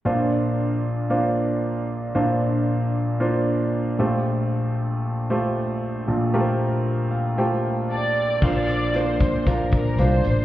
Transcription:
<<
  \new Staff \with { instrumentName = "Violin section" } { \time 4/4 \key bes \major \tempo 4 = 115 r1 | r1 | r1 | r2. d''4 |
c''16 d''8. c''4 bes'8 bes'8 c''4 | }
  \new Staff \with { instrumentName = "Grand piano" } { \time 4/4 \key bes \major << { r1 | r1 | r1 | r4. f''8 g''8 f''8 a''4 |
r1 | } \\ { <bes d' f' c''>4. r8 <bes d' f' c''>4. r8 | <bes d' f' c''>4. r8 <bes d' f' c''>4. <a f' g' c''>8~ | <a f' g' c''>4 r4 <a f' g' c''>4. r8 | <a f' g' bes' c''>4. r8 <a f' g' c''>4. r8 |
<bes d' f' c''>8. r16 <bes d' f' c''>8. r16 <bes d' f' c''>8. r16 <bes d' f' c''>8. r16 | } >> }
  \new Staff \with { instrumentName = "Grand piano" } { \clef bass \time 4/4 \key bes \major <bes,, bes,>1 | <bes,, bes,>2.~ <bes,, bes,>8 <bes,, bes,>8~ | <bes,, bes,>2.~ <bes,, bes,>8 <bes,, bes,>8~ | <bes,, bes,>2.~ <bes,, bes,>8 r8 |
bes,4. r2 r8 | }
  \new Staff \with { instrumentName = "Fingered electric bass" } { \clef bass \time 4/4 \key bes \major r1 | r1 | r1 | r1 |
bes,,4. bes,,4 bes,,8 c,8 a,,8 | }
  \new DrumStaff \with { instrumentName = "Drums" } \drummode { \time 4/4 r4 r4 r4 r4 | r4 r4 r4 r4 | r4 r4 r4 r4 | r4 r4 r4 r4 |
<cymc bd>8 hh8 hh8 <hh bd>8 <hh bd>8 <hh bd>8 hh8 hh8 | }
>>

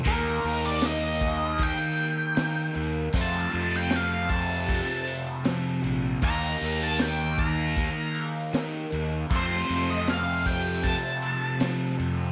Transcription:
<<
  \new Staff \with { instrumentName = "Lead electric guitar" } { \time 4/4 \key f \mixolydian \tempo 4 = 78 bes'8. d''16 ees''4 g''4. r8 | a''8. g''16 f''8 a''2 r8 | bes''8. a''16 g''8 bes''2 r8 | c''8. ees''16 f''8 g''8 a''4. r8 | }
  \new Staff \with { instrumentName = "Overdriven electric guitar" } { \time 4/4 \key f \mixolydian <ees bes ees' g'>1 | <f, c f a c' f'>1 | <ees bes ees' g'>1 | <f, c f a c' f'>1 | }
  \new Staff \with { instrumentName = "Fingered electric bass" } { \clef bass \time 4/4 \key f \mixolydian ees,8 ees,2 r8 ees8 ees,8 | f,8 f,2 r8 f8 bes,,8 | ees,8 ees,2 r8 ees8 ees,8 | f,8 f,2 r8 f8 f,8 | }
  \new DrumStaff \with { instrumentName = "Drums" } \drummode { \time 4/4 <cymc bd>8 cymc8 <cymc sn>8 <cymc bd>8 <cymc bd>8 cymc8 <cymc sn>8 cymc8 | <cymc bd>8 cymc8 <cymc sn>8 <cymc bd>8 <cymc bd>8 cymc8 <cymc sn>8 cymc8 | <cymc bd>8 cymc8 <cymc sn>8 <cymc bd>8 <cymc bd>8 cymc8 <cymc sn>8 cymc8 | <cymc bd>8 cymc8 <cymc sn>8 <cymc bd>8 <cymc bd>8 cymc8 <cymc sn>8 cymc8 | }
>>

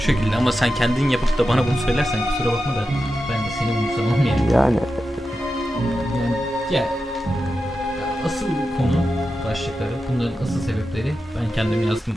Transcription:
<<
  \new Staff \with { instrumentName = "Violin section" } { \time 6/8 \key des \major \tempo 4. = 40 c'''4. ees'''4. | des'''4. aes''8 r8 c'''8 | bes''4. aes''4. | f''4. r4. | }
  \new Staff \with { instrumentName = "Violin section" } { \time 6/8 \key des \major ees''4. ges''4. | f''4. des''8 r8 ees''8 | des''4. c''4. | aes'4. r4 c''8 | }
  \new Staff \with { instrumentName = "Viola section" } { \time 6/8 \key des \major <ees' ges'>8 <ees' ges'>4. <ees' ges'>4 | r8 <des' f'>4. <des' f'>4 | <des' aes'>8 <des' aes'>4 <c' aes'>8 <c' aes'>4 | <des' aes'>8 <des' aes'>4 des'8 ees'8 f'8 | }
  \new Staff \with { instrumentName = "Cello section" } { \clef bass \time 6/8 \key des \major aes,4. aes,4. | des4. des4. | bes,4. ges,4. | f,4. f,4. | }
  \new Staff \with { instrumentName = "Double bass section" } { \clef bass \time 6/8 \key des \major aes,,4. aes,,4. | des,4. des,4. | bes,,4. ges,,4. | f,,4. f,,4. | }
>>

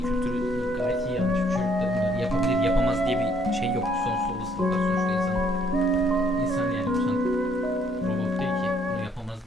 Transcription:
<<
  \new Staff \with { instrumentName = "Steel tongue drum" } { \time 6/8 \key fis \mixolydian \tempo 4. = 53 << { c'''8 fis'4. r4 | c'''8 cis''4. r4 | c'''8 fis''4. r4 | c'''8 fis'4. r4 | } \\ { b4 dis''4 gis''4 | cis'4 fis''4 b''4 | fis'4 b''4 c'''4 | r4 dis''4 gis''4 | } >> }
  \new Staff \with { instrumentName = "Steel tongue drum" } { \clef bass \time 6/8 \key fis \mixolydian r4. fis4. | r4. gis4. | fis8 r4 cis'4. | b8 r4 fis4. | }
  \new Staff \with { instrumentName = "Bansuri" } { \time 6/8 \key fis \mixolydian b'4. cis''8 dis''4 | e''4. fis''8 gis''8 r8 | cis''4. dis''4 cis''8 | b'4. cis''4. | }
>>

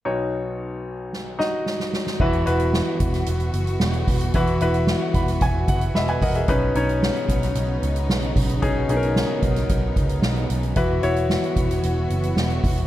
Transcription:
<<
  \new Staff \with { instrumentName = "Grand piano" } { \time 4/4 \key e \lydian \tempo 4 = 112 << { r1 | r1 | r4. b''8 gis''8 fis''8 <dis'' e'' b''>16 <b' gis''>16 <ais' dis'' fis''>16 <gis' e''>16~ | <gis' e''>16 r2. r8. |
r1 | r1 | } \\ { <dis' fis' cis''>4. r4 <dis' fis' dis''>4 r8 | <e' fis' b'>8 <e' fis' b'>4. r2 | <e' fis' b'>8 <e' fis' b'>4. r2 | <cis' dis' b'>8 <cis' dis' cis''>4. r2 |
<cis' dis' gis'>8 <cis' dis' gis' ais'>4. r2 | <e' fis' b'>8 <e' fis' cis''>4. r2 | } >> }
  \new Staff \with { instrumentName = "Grand piano" } { \clef bass \time 4/4 \key e \lydian <b,, b,>1 | e4. r2 r8 | e4. r2 r8 | b,4. r2 r8 |
b,4. r2 r8 | e4. r2 r8 | }
  \new Staff \with { instrumentName = "String section" } { \time 4/4 \key e \lydian << { r1 | <e fis'>1~ | <e fis'>1 | <cis dis'>1~ |
<cis dis'>1 | <e fis'>1 | } \\ { r1 | b1~ | b1~ | b1~ |
b1~ | b1 | } >> }
  \new Staff \with { instrumentName = "Picked electric bass" } { \clef bass \time 4/4 \key e \lydian r1 | e,,8 e,,8. r16 e,,8 e,,8 fis,,8 e,,8 e,,8 | e,,8 e,,8. r16 e,,8 e,,8 fis,,8 e,,8 e,,8 | b,,8 b,,8. r16 b,,8 b,,8 cis,8 b,,8 b,,8 |
b,,8 b,,8. r16 b,,8 b,,8 cis,8 b,,8 b,,8 | e,,8 e,,8. r16 e,,8 e,,8 fis,,8 e,,8 e,,8 | }
  \new DrumStaff \with { instrumentName = "Drums" } \drummode { \time 4/4 r4 r4 sn8 sn8 sn16 sn16 sn16 sn16 | <cymc bd>16 hh16 hh16 hh16 sn8 <hh bd>16 <hh sn>16 hh16 hh16 hh16 hh16 sn16 hh16 <hho bd>16 hh16 | <hh bd>16 hh16 hh16 hh16 sn8 <hh bd>16 <hh sn>16 <hh bd>8 <hh bd>16 hh16 sn16 hh16 <hho bd>16 hh16 | <hh bd>8 hh16 hh16 sn16 hh16 <hh bd>16 <hh sn>16 hh8 hh16 hh16 sn16 hh16 <hho bd>16 hh16 |
<hh bd>8 hh16 hh16 sn8 <hh bd>16 <hh sn>16 <hh bd>8 <hh bd>16 hh16 sn16 hh16 hh16 hh16 | <hh bd>8 hh16 hh16 sn16 hh16 <hh bd>16 <hh sn>16 hh8 hh16 hh16 sn16 hh16 <hho bd>16 hh16 | }
>>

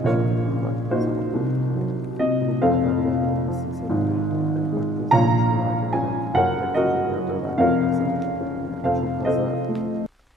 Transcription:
<<
  \new Staff \with { instrumentName = "Upright piano" } { \time 6/8 \key bes \minor \tempo 4. = 47 << { des''4 c''4. ees''8 | f''2~ f''8 r8 | bes''4 aes''8 ges''8 ees''4 | f''4. f''8 ees''4 | } \\ { <f' bes'>4 <ees' ges'>4. r8 | <a' c''>2~ <a' c''>8 r8 | <des'' f''>4. <bes' des''>8 <ges' bes'>4 | <bes' des''>4. <a' c''>8 <a' c''>4 | } >> }
  \new Staff \with { instrumentName = "Upright piano" } { \clef bass \time 6/8 \key bes \minor <bes,, bes,>8 des8 bes8 <c, c>8 ges8 c8 | <f,, f,>8 c8 f8 <aes,, aes,>8 ees8 aes8 | <bes,, bes,>8 f8 des'8 <ges,, ges,>8 des8 ges8 | <f,, f,>8 des8 des'8 <f,, f,>8 c8 a8 | }
>>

